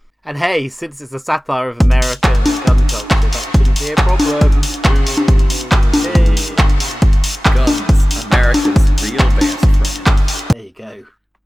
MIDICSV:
0, 0, Header, 1, 2, 480
1, 0, Start_track
1, 0, Tempo, 434783
1, 1993, Time_signature, 4, 2, 24, 8
1, 11621, End_track
2, 0, Start_track
2, 0, Title_t, "Drums"
2, 1992, Note_on_c, 9, 36, 112
2, 1992, Note_on_c, 9, 42, 86
2, 2102, Note_off_c, 9, 36, 0
2, 2102, Note_off_c, 9, 42, 0
2, 2112, Note_on_c, 9, 42, 39
2, 2222, Note_off_c, 9, 42, 0
2, 2232, Note_on_c, 9, 46, 101
2, 2342, Note_off_c, 9, 46, 0
2, 2352, Note_on_c, 9, 42, 39
2, 2463, Note_off_c, 9, 42, 0
2, 2472, Note_on_c, 9, 36, 108
2, 2472, Note_on_c, 9, 39, 117
2, 2472, Note_on_c, 9, 42, 92
2, 2582, Note_off_c, 9, 36, 0
2, 2583, Note_off_c, 9, 39, 0
2, 2583, Note_off_c, 9, 42, 0
2, 2592, Note_on_c, 9, 42, 40
2, 2703, Note_off_c, 9, 42, 0
2, 2712, Note_on_c, 9, 46, 100
2, 2712, Note_on_c, 9, 63, 73
2, 2822, Note_off_c, 9, 46, 0
2, 2822, Note_off_c, 9, 63, 0
2, 2832, Note_on_c, 9, 42, 39
2, 2942, Note_off_c, 9, 42, 0
2, 2951, Note_on_c, 9, 42, 90
2, 2952, Note_on_c, 9, 36, 118
2, 3061, Note_off_c, 9, 42, 0
2, 3062, Note_off_c, 9, 36, 0
2, 3071, Note_on_c, 9, 42, 40
2, 3182, Note_off_c, 9, 42, 0
2, 3191, Note_on_c, 9, 46, 102
2, 3301, Note_off_c, 9, 46, 0
2, 3312, Note_on_c, 9, 42, 39
2, 3422, Note_off_c, 9, 42, 0
2, 3432, Note_on_c, 9, 36, 113
2, 3432, Note_on_c, 9, 39, 115
2, 3432, Note_on_c, 9, 42, 90
2, 3542, Note_off_c, 9, 36, 0
2, 3542, Note_off_c, 9, 39, 0
2, 3542, Note_off_c, 9, 42, 0
2, 3552, Note_on_c, 9, 42, 39
2, 3662, Note_off_c, 9, 42, 0
2, 3672, Note_on_c, 9, 46, 100
2, 3782, Note_off_c, 9, 46, 0
2, 3792, Note_on_c, 9, 42, 39
2, 3902, Note_off_c, 9, 42, 0
2, 3912, Note_on_c, 9, 36, 121
2, 3912, Note_on_c, 9, 42, 88
2, 4022, Note_off_c, 9, 36, 0
2, 4022, Note_off_c, 9, 42, 0
2, 4032, Note_on_c, 9, 42, 39
2, 4142, Note_off_c, 9, 42, 0
2, 4151, Note_on_c, 9, 46, 107
2, 4262, Note_off_c, 9, 46, 0
2, 4272, Note_on_c, 9, 42, 39
2, 4383, Note_off_c, 9, 42, 0
2, 4392, Note_on_c, 9, 36, 115
2, 4392, Note_on_c, 9, 39, 119
2, 4392, Note_on_c, 9, 42, 89
2, 4502, Note_off_c, 9, 36, 0
2, 4503, Note_off_c, 9, 39, 0
2, 4503, Note_off_c, 9, 42, 0
2, 4512, Note_on_c, 9, 42, 38
2, 4623, Note_off_c, 9, 42, 0
2, 4632, Note_on_c, 9, 46, 102
2, 4632, Note_on_c, 9, 63, 71
2, 4742, Note_off_c, 9, 46, 0
2, 4742, Note_off_c, 9, 63, 0
2, 4752, Note_on_c, 9, 42, 37
2, 4863, Note_off_c, 9, 42, 0
2, 4872, Note_on_c, 9, 36, 120
2, 4872, Note_on_c, 9, 42, 89
2, 4982, Note_off_c, 9, 36, 0
2, 4982, Note_off_c, 9, 42, 0
2, 4992, Note_on_c, 9, 42, 38
2, 5103, Note_off_c, 9, 42, 0
2, 5112, Note_on_c, 9, 46, 109
2, 5222, Note_off_c, 9, 46, 0
2, 5232, Note_on_c, 9, 42, 39
2, 5342, Note_off_c, 9, 42, 0
2, 5352, Note_on_c, 9, 36, 119
2, 5352, Note_on_c, 9, 39, 118
2, 5352, Note_on_c, 9, 42, 90
2, 5462, Note_off_c, 9, 36, 0
2, 5462, Note_off_c, 9, 39, 0
2, 5462, Note_off_c, 9, 42, 0
2, 5473, Note_on_c, 9, 42, 38
2, 5583, Note_off_c, 9, 42, 0
2, 5592, Note_on_c, 9, 46, 108
2, 5703, Note_off_c, 9, 46, 0
2, 5713, Note_on_c, 9, 42, 39
2, 5713, Note_on_c, 9, 63, 55
2, 5823, Note_off_c, 9, 42, 0
2, 5823, Note_off_c, 9, 63, 0
2, 5832, Note_on_c, 9, 36, 122
2, 5833, Note_on_c, 9, 42, 86
2, 5942, Note_off_c, 9, 36, 0
2, 5943, Note_off_c, 9, 42, 0
2, 5953, Note_on_c, 9, 42, 38
2, 6064, Note_off_c, 9, 42, 0
2, 6073, Note_on_c, 9, 46, 105
2, 6183, Note_off_c, 9, 46, 0
2, 6193, Note_on_c, 9, 42, 37
2, 6304, Note_off_c, 9, 42, 0
2, 6312, Note_on_c, 9, 36, 118
2, 6313, Note_on_c, 9, 39, 114
2, 6313, Note_on_c, 9, 42, 89
2, 6422, Note_off_c, 9, 36, 0
2, 6423, Note_off_c, 9, 39, 0
2, 6423, Note_off_c, 9, 42, 0
2, 6433, Note_on_c, 9, 42, 36
2, 6543, Note_off_c, 9, 42, 0
2, 6552, Note_on_c, 9, 46, 104
2, 6552, Note_on_c, 9, 63, 72
2, 6663, Note_off_c, 9, 46, 0
2, 6663, Note_off_c, 9, 63, 0
2, 6673, Note_on_c, 9, 42, 37
2, 6783, Note_off_c, 9, 42, 0
2, 6792, Note_on_c, 9, 36, 120
2, 6792, Note_on_c, 9, 42, 86
2, 6902, Note_off_c, 9, 36, 0
2, 6903, Note_off_c, 9, 42, 0
2, 6911, Note_on_c, 9, 42, 37
2, 7022, Note_off_c, 9, 42, 0
2, 7031, Note_on_c, 9, 46, 107
2, 7141, Note_off_c, 9, 46, 0
2, 7151, Note_on_c, 9, 42, 38
2, 7262, Note_off_c, 9, 42, 0
2, 7271, Note_on_c, 9, 36, 119
2, 7271, Note_on_c, 9, 39, 114
2, 7271, Note_on_c, 9, 42, 89
2, 7381, Note_off_c, 9, 39, 0
2, 7381, Note_off_c, 9, 42, 0
2, 7382, Note_off_c, 9, 36, 0
2, 7391, Note_on_c, 9, 42, 38
2, 7501, Note_off_c, 9, 42, 0
2, 7510, Note_on_c, 9, 46, 108
2, 7621, Note_off_c, 9, 46, 0
2, 7630, Note_on_c, 9, 42, 37
2, 7740, Note_off_c, 9, 42, 0
2, 7750, Note_on_c, 9, 42, 85
2, 7751, Note_on_c, 9, 36, 120
2, 7860, Note_off_c, 9, 42, 0
2, 7861, Note_off_c, 9, 36, 0
2, 7871, Note_on_c, 9, 42, 37
2, 7981, Note_off_c, 9, 42, 0
2, 7990, Note_on_c, 9, 46, 109
2, 8100, Note_off_c, 9, 46, 0
2, 8111, Note_on_c, 9, 42, 36
2, 8221, Note_off_c, 9, 42, 0
2, 8230, Note_on_c, 9, 39, 116
2, 8230, Note_on_c, 9, 42, 86
2, 8231, Note_on_c, 9, 36, 117
2, 8341, Note_off_c, 9, 36, 0
2, 8341, Note_off_c, 9, 39, 0
2, 8341, Note_off_c, 9, 42, 0
2, 8351, Note_on_c, 9, 42, 37
2, 8461, Note_off_c, 9, 42, 0
2, 8470, Note_on_c, 9, 46, 104
2, 8470, Note_on_c, 9, 63, 73
2, 8581, Note_off_c, 9, 46, 0
2, 8581, Note_off_c, 9, 63, 0
2, 8591, Note_on_c, 9, 42, 37
2, 8701, Note_off_c, 9, 42, 0
2, 8711, Note_on_c, 9, 36, 117
2, 8711, Note_on_c, 9, 42, 86
2, 8821, Note_off_c, 9, 36, 0
2, 8821, Note_off_c, 9, 42, 0
2, 8831, Note_on_c, 9, 42, 36
2, 8941, Note_off_c, 9, 42, 0
2, 8951, Note_on_c, 9, 46, 108
2, 9061, Note_off_c, 9, 46, 0
2, 9071, Note_on_c, 9, 42, 36
2, 9181, Note_off_c, 9, 42, 0
2, 9191, Note_on_c, 9, 36, 119
2, 9191, Note_on_c, 9, 39, 115
2, 9191, Note_on_c, 9, 42, 83
2, 9301, Note_off_c, 9, 36, 0
2, 9302, Note_off_c, 9, 39, 0
2, 9302, Note_off_c, 9, 42, 0
2, 9311, Note_on_c, 9, 42, 36
2, 9421, Note_off_c, 9, 42, 0
2, 9431, Note_on_c, 9, 46, 104
2, 9431, Note_on_c, 9, 63, 58
2, 9541, Note_off_c, 9, 46, 0
2, 9541, Note_off_c, 9, 63, 0
2, 9551, Note_on_c, 9, 42, 36
2, 9551, Note_on_c, 9, 63, 55
2, 9662, Note_off_c, 9, 42, 0
2, 9662, Note_off_c, 9, 63, 0
2, 9671, Note_on_c, 9, 36, 114
2, 9672, Note_on_c, 9, 42, 84
2, 9781, Note_off_c, 9, 36, 0
2, 9782, Note_off_c, 9, 42, 0
2, 9792, Note_on_c, 9, 42, 38
2, 9902, Note_off_c, 9, 42, 0
2, 9911, Note_on_c, 9, 46, 102
2, 10022, Note_off_c, 9, 46, 0
2, 10032, Note_on_c, 9, 42, 37
2, 10142, Note_off_c, 9, 42, 0
2, 10151, Note_on_c, 9, 36, 113
2, 10151, Note_on_c, 9, 39, 107
2, 10151, Note_on_c, 9, 42, 86
2, 10262, Note_off_c, 9, 36, 0
2, 10262, Note_off_c, 9, 39, 0
2, 10262, Note_off_c, 9, 42, 0
2, 10272, Note_on_c, 9, 42, 37
2, 10382, Note_off_c, 9, 42, 0
2, 10391, Note_on_c, 9, 46, 101
2, 10391, Note_on_c, 9, 63, 73
2, 10502, Note_off_c, 9, 46, 0
2, 10502, Note_off_c, 9, 63, 0
2, 10511, Note_on_c, 9, 42, 36
2, 10622, Note_off_c, 9, 42, 0
2, 10632, Note_on_c, 9, 36, 117
2, 10632, Note_on_c, 9, 42, 82
2, 10742, Note_off_c, 9, 36, 0
2, 10742, Note_off_c, 9, 42, 0
2, 10752, Note_on_c, 9, 42, 37
2, 10862, Note_off_c, 9, 42, 0
2, 10871, Note_on_c, 9, 46, 106
2, 10981, Note_off_c, 9, 46, 0
2, 10991, Note_on_c, 9, 42, 38
2, 11102, Note_off_c, 9, 42, 0
2, 11112, Note_on_c, 9, 36, 117
2, 11112, Note_on_c, 9, 39, 106
2, 11112, Note_on_c, 9, 42, 86
2, 11222, Note_off_c, 9, 36, 0
2, 11222, Note_off_c, 9, 39, 0
2, 11222, Note_off_c, 9, 42, 0
2, 11232, Note_on_c, 9, 42, 38
2, 11342, Note_off_c, 9, 42, 0
2, 11352, Note_on_c, 9, 46, 101
2, 11462, Note_off_c, 9, 46, 0
2, 11472, Note_on_c, 9, 42, 36
2, 11582, Note_off_c, 9, 42, 0
2, 11621, End_track
0, 0, End_of_file